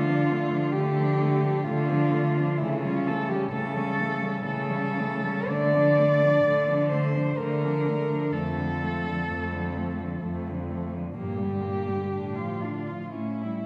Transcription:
cello
Already playing: D3 A3 F4
0.03 F3
0.09 D4
0.26 D3
0.31 A3
0.50 F3 D4
0.72 D3 A3 G4
0.76 D3
0.97 F3 D4
1.21 D3 A3
1.43 F3 D4
1.64 D3 F4
1.68 D3 A3
1.90 F3 D4
2.13 D3 A3
2.37 F3 D4
2.58 C#3 E3 E4
2.62 A3
2.82 G3 F4
2.87 C#4
3.07 E3 A3 A4
3.29 G3 C#4 G4
3.52 C#3 E3 A3 A4
3.75 G3 C#4
3.98 E3 A3
4.20 G3 C#4
4.44 C#3 E3 A3 A4
4.69 G3 C#4
4.97 E3 A3
5.23 G3 C#4
5.47 D3 A3 D5
5.74 F3 D4
5.97 D3 A3
6.22 F3 D4
6.44 D3 A3
6.68 F3 D4
6.89 D3 A3 C5
7.14 F3 D4
7.37 D3 A3 A#4
7.63 F3 D4
7.87 D3 A3
8.10 F3 D4
8.33 F2 F3 A3 A4
8.57 D3 F3
8.81 F3 A3
9.05 D3 F3
9.29 F2 F3 A3
9.53 D3 F3
9.77 F3 A3
10.00 D3 F3
10.23 F2 F3 A3
10.47 D3 F3
10.70 F3 A3
10.93 D3 F3
11.16 G2 A#2 A#3 G4
11.38 G3
11.43 D3
11.61 A#3
11.66 A#2
11.87 D3 G3
12.12 A2 D3 D4
12.36 F3 F4
12.61 D4 F4
12.66 D3
12.87 F3 F4
13.13 A2 A3 C#4 E4
13.42 G3 E4

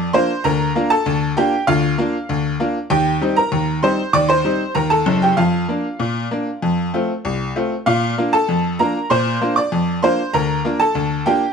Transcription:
honky-tonk piano
Already playing: D5 D6
0.13 A#3 D4 F4 C5 C6
0.44 D2 A#4 A#5
0.75 A#3 D4 F4
0.90 A4 A5
1.06 D2
1.37 A#3 D4 F4 G4 G5
1.67 D2 F4 F5
1.98 A#3 D4 F4
2.29 D2
2.60 A#3 D4 F4
2.90 D#2 G4 G5
3.21 G3 C4 D#4
3.37 A#4 A#5
3.52 D#2
3.82 G3 C4 D#4 C5 C6
4.13 D#2 D5 D6
4.28 C5 C6
4.45 G3 C4 D#4
4.75 D#2 A#4 A#5
4.90 A4 A5
5.06 F#1 F#2
5.22 G4 G5
5.37 F2 F4 F5
5.69 A#3 D4
6.00 A#2
6.31 A#3 D4
6.62 F2
6.94 A3 C4 F4
7.25 C2
7.56 A3 C4 F4
7.86 A#2 F4 F5
8.18 A#3 D4 F4
8.33 A4 A5
8.49 F2
8.79 A#3 D4 F4 A#4 A#5
9.10 A#2 C5 C6
9.41 A#3 D4 F4
9.56 D5 D6
9.72 F2
10.02 A#3 D4 F4 C5 C6
10.33 D2 A#4 A#5
10.65 A#3 D4 F4
10.80 A4 A5
10.95 D2
11.26 A#3 D4 F4 G4 G5

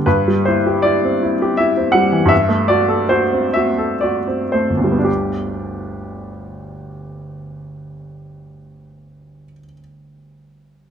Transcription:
grand piano
0.06 G2 B4
0.28 G3
0.45 E4 C5
0.66 G4
0.82 E4 D5
1.05 C4
1.23 E4
1.42 G4
1.57 E4 E5
1.77 C4
1.92 G3 F#5
2.12 E3
2.26 G2 E5
2.49 A3
2.68 F#4 D5
2.89 A4
3.09 F#4 C5
3.33 C4
3.53 F#4 E5
3.78 A4
4.01 F#4 D5
4.27 C4
4.52 A3 C5
4.70 G1
4.77 D2 D3
4.84 G3
4.92 B3
4.99 D4
5.04 G4

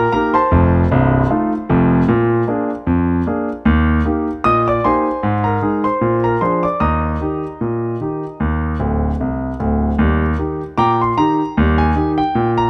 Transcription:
grand piano
Already playing: A#4 A#5
0.12 A#3 D#4 G4 A#4 A#5
0.34 C5 A5 C6
0.51 F1 F2
0.92 C1 C2
1.30 A3 D#4 F4
1.70 F1 F2
2.08 A#2
2.48 A#3 D4 G#4
2.87 F2
3.27 A#3 D4 G#4
3.65 D#2
4.05 A#3 D#4 G4
4.44 A#2 D#5 D#6
4.68 D5 D6
4.84 A#3 D#4 G4 C5 G#5 C6
5.23 G#2
5.44 A#4 A#5
5.62 G#3 D#4 G#4
5.84 C5 C6
6.01 A#2
6.24 A#4 A#5
6.41 F3 D4 G#4 C5 C6
6.63 D5 D6
6.80 D#2 D#5 A#5 D#6
7.21 D#3 D#4 G4
7.61 A#2
8.01 D#3 D#4 G4
8.40 D#2
8.79 D1 D2
9.20 C2
9.60 D1 D2
9.99 D#2 G3
10.38 D#3 D#4 G4
10.78 A#2 G5 A#5 D6
11.02 C6
11.18 D#3 D#4 G4 A#5
11.57 D#2 G3
11.78 G#5
11.96 D#3 D#4 G4
12.18 G5
12.35 A#2
12.58 A#5

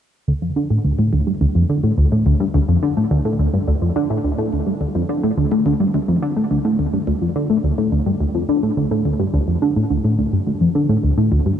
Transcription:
synth arpeggio sound
0.28 D2
0.42 F2
0.56 D3
0.70 A2
0.84 D2
0.99 A2
1.13 D2
1.27 G2
1.41 D2
1.55 F2
1.70 D3
1.84 A2
1.98 D2
2.12 A2
2.26 D2
2.40 G2
2.54 D2
2.68 F2
2.83 D3
2.97 A2
3.11 D2
3.25 A2
3.39 D2
3.54 G2
3.68 D2
3.82 F2
3.96 D3
4.10 A2
4.24 D2
4.38 A2
4.53 D2
4.67 G2
4.81 D2
4.95 F2
5.09 D3
5.23 A2
5.37 D2
5.52 A2
5.66 D2
5.80 G2
5.94 D2
6.08 F2
6.22 D3
6.36 A2
6.51 D2
6.65 A2
6.79 D2
6.93 G2
7.07 D2
7.22 F2
7.36 D3
7.50 A2
7.64 D2
7.78 A2
7.92 D2
8.06 G2
8.20 D2
8.35 F2
8.49 D3
8.63 A2
8.77 D2
8.91 A2
9.05 D2
9.20 G2
9.34 D2
9.48 F2
9.62 D3
9.76 A2
9.90 D2
10.04 A2
10.19 D2
10.33 G2
10.47 D2
10.61 F2
10.75 D3
10.89 A2
11.03 D2
11.18 A2
11.32 D2
11.46 G2

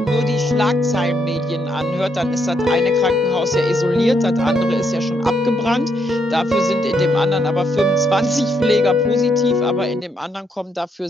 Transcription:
steel-string acoustic guitar
0.07 D3 B4
0.51 B3
0.94 D5
1.36 B3
1.81 C#5
2.23 B3
2.59 A4
2.67 B4
3.10 B4
3.52 D3 A#4
3.96 A#3
4.39 C#5
4.47 D5
4.56 C#5
4.83 A#3
5.26 B4
5.66 A#3
6.09 A#4
6.51 C#5
6.93 D3 B4
7.38 B3
7.79 D5
8.22 B3
8.62 B4
9.05 B3
9.51 F#4

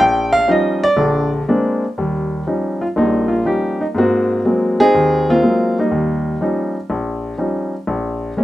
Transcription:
grand piano
0.00 A#1 G5
0.33 F5
0.48 F3 G3 C#4 D#4 D#5
0.84 D5
0.96 A#1 D3
1.48 G#3 A#3 C4 D4
1.98 D#2 G3
2.47 F3 G3 C#4 D#4
2.81 F4
2.96 A#1 A#2 G3 A#3 D#4
3.28 F4
3.45 F3 G3 C#4 D#4 G4
3.81 D#4
3.95 G#2 A#3 C4 F#4
4.45 F#3 G#3 A#3 C4
4.80 C4 D#4 G#4
4.94 D#2
5.30 A#3 C4 F4
5.43 F#3 G#3 A#3 C4
5.79 G3 A#3 D#4
5.91 D#2
6.41 F3 G3 C#4 D#4
6.90 A#1
7.38 F3 G3 C#4 D#4
7.87 A#1
8.37 G#3 A#3 C#4

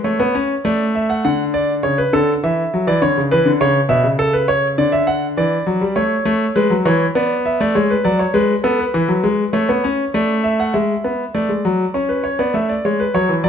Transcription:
grand piano
0.04 A3 C#5
0.20 B3
0.35 C#4
0.65 A3 D5
0.95 E5
1.10 F#5
1.25 D3 F#5
1.54 D5
1.83 C#3 C#5
1.98 B4
2.13 D3 A4
2.44 E3 E5
2.74 F#3
2.87 E3 D5
3.02 D3 C#5
3.17 C#3
3.31 E3 B4
3.46 D3
3.61 C#3 C#5
3.89 B2 E5
4.04 C#3
4.19 A4
4.33 B4
4.48 C#5
4.78 D3 D5
4.92 E5
5.07 F#5
5.37 E3 D5
5.67 F#3
5.81 G3
5.96 A3 C#5
6.25 A3
6.56 G#3 B4
6.70 F#3
6.85 E3 C#5
7.15 B3 D5
7.46 E5
7.60 A3 D5
7.75 G#3 C#5
7.90 B4
8.04 F#3 D5
8.19 C#5
8.34 G#3 B4
8.64 B3 A4
8.79 B4
8.94 E3
9.08 F#3
9.24 G#3
9.53 A3 C#5
9.69 B3
9.84 C#4
10.14 A3 D5
10.44 E5
10.60 F#5
10.74 G#3 E5
11.04 B3
11.35 A3 D5
11.49 G#3
11.65 F#3
11.94 C#4 C#5
12.09 B4
12.24 C#5
12.39 B3 D5
12.54 A3 E5
12.69 D5
12.85 G#3 C#5
13.00 B4
13.14 F#3 C#5
13.29 E3
13.44 F#3 D5

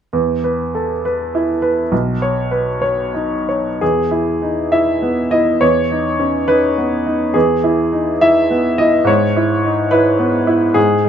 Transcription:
upright piano
0.13 E2
0.44 B4
0.75 A4
1.05 B4
1.35 E4
1.62 B4
1.92 B1
2.22 C#5
2.51 B4
2.82 C#5
3.14 D#4
3.49 C#5
3.81 E2 G#4
4.11 E4
4.42 D#4
4.72 E4 E5
5.02 B3
5.31 E4 D#5
5.61 E2 C#5
5.91 D#4
6.19 C#4
6.48 D#4 B4
6.78 B3
7.07 D#4
7.34 E2 G#4
7.64 E4
7.93 D#4
8.21 E4 E5
8.51 B3
8.78 E4 D#5
9.05 G#2 C#5
9.37 E4
9.65 D#4
9.91 E4 B4
10.19 B3
10.47 E4
10.74 G#2 G#4
11.05 G#3

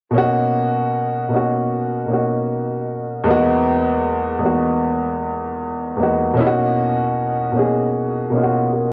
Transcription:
upright piano
0.11 B2 A#3 C#4
0.16 D#4 F#4
1.29 B2 A#3 C#4
1.34 D#4 F#4
2.06 B2 A#3 C#4
2.11 D#4 F#4
3.23 E2 G#3 A#3
3.27 B3 D#4 F#4
4.39 E2 G#3 A#3
4.43 B3 D#4 F#4
5.97 E2 G#3 A#3 B3
6.02 D#4 F#4
6.34 B2 A#3 C#4
6.39 D#4 E4
6.47 F#4
7.52 B2 A#3 C#4
7.57 D#4 G#4
8.30 B2 A#3 C#4
8.35 D#4 F4
8.43 F#4
8.73 F#4 A#4

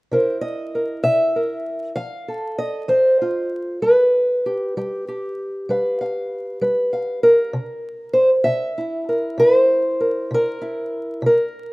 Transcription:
steel-string acoustic guitar
0.11 C3 E4 A#4 C5
0.41 D#5
0.75 A#4
1.04 C3 E5
1.36 A#4
1.96 F3 F5
2.28 A4
2.58 D#5
2.88 F3 C5
3.22 F4
3.82 G3 B4
4.46 G4
4.77 G3 G4
5.08 G4
5.69 G3 B4 F5
6.01 F5
6.61 G3 B4
6.93 F5
7.23 A#4
7.53 C3
8.13 C5
8.44 C3 E5
8.78 E4
9.09 A#4
9.38 C3 B4
9.57 C5
10.00 A#4
10.31 C3 A#4
10.61 E4
11.22 C3
11.26 A#4

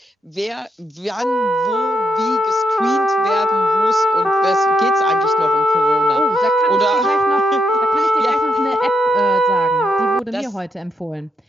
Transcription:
cor anglais
1.21 B4
1.73 A4
2.78 G4
3.29 A4
4.25 G4
5.24 A4
6.36 B4
7.04 G4
7.69 A4
8.80 B4
9.85 G4

